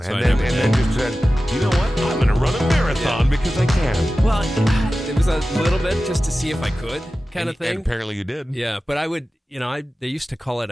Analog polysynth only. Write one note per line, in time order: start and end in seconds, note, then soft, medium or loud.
0.24 1.19 B3 medium
0.24 1.19 C#4 medium
0.24 1.19 E4 medium
0.24 1.20 G#5 medium
1.22 1.92 B3 medium
1.22 1.93 D#4 medium
1.22 1.93 F#4 medium
1.22 1.93 G#4 medium
1.96 4.14 B3 loud
1.96 4.14 F#4 medium
1.96 4.14 G#4 loud
1.96 4.14 D#5 medium
4.18 5.12 B3 medium
4.18 5.12 C#4 medium
4.18 5.13 E4 medium
4.18 5.13 G#5 medium
5.16 5.86 B3 medium
5.16 5.86 D#4 medium
5.16 5.87 F#4 medium
5.16 5.87 G#4 medium
5.90 8.07 B3 loud
5.90 8.08 F#4 medium
5.90 8.08 G#4 loud
5.90 8.08 D#5 medium